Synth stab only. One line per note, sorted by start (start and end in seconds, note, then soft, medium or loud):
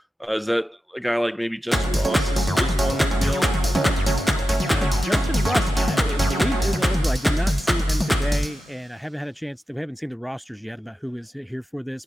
1.72 1.82 F#3 medium
1.72 1.82 A3 medium
1.72 1.82 C#4 loud
2.05 2.11 F#3 medium
2.05 2.11 A3 medium
2.05 2.11 C#4 medium
2.36 2.42 F#3 medium
2.36 2.42 A3 medium
2.36 2.42 C#4 medium
2.79 2.85 F#3 medium
2.79 2.85 A3 medium
2.79 2.85 C#4 loud
3.11 3.17 F#3 medium
3.11 3.17 A3 medium
3.11 3.17 C#4 loud
3.43 3.53 F#3 loud
3.43 3.53 A3 medium
3.43 3.53 C#4 loud
3.75 3.81 F#3 medium
3.75 3.81 A3 medium
3.75 3.81 C#4 medium
4.06 4.13 F#3 medium
4.06 4.13 A3 medium
4.06 4.13 C#4 medium
4.49 4.55 F#3 medium
4.49 4.55 A3 medium
4.49 4.55 C#4 loud
4.81 4.87 F#3 medium
4.81 4.87 A3 medium
4.81 4.87 C#4 loud
5.13 5.23 F#3 loud
5.13 5.23 A3 medium
5.13 5.23 C#4 loud
5.45 5.51 F#3 medium
5.45 5.51 A3 medium
5.45 5.51 C#4 medium
5.77 5.83 F#3 medium
5.77 5.83 A3 medium
5.77 5.83 C#4 medium
6.19 6.25 F#3 medium
6.19 6.25 A3 medium
6.19 6.25 C#4 loud
6.52 6.57 F#3 loud
6.52 6.57 A3 medium
6.52 6.57 C#4 loud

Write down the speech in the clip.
Uh, is that a guy like maybe Justyn Ross is, is one that would be eligible for that? Uh, Justyn Ross, I believe, is eligible. I did not see him today, and I haven't had a chance to. We haven't seen the rosters yet about who is here for this.